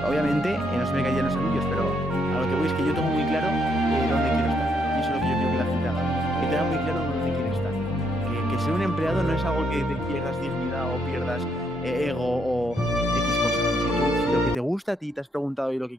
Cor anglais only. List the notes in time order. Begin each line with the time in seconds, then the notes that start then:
Already playing: F5
0.58 D#5
1.35 C#5
2.10 A#4
2.94 G5
4.11 F5
4.48 G5
5.22 A5
5.97 G5
6.73 F5
8.27 D5
9.09 A#4
9.98 A#4
10.93 A4
12.77 D5
13.90 A4
14.28 A#4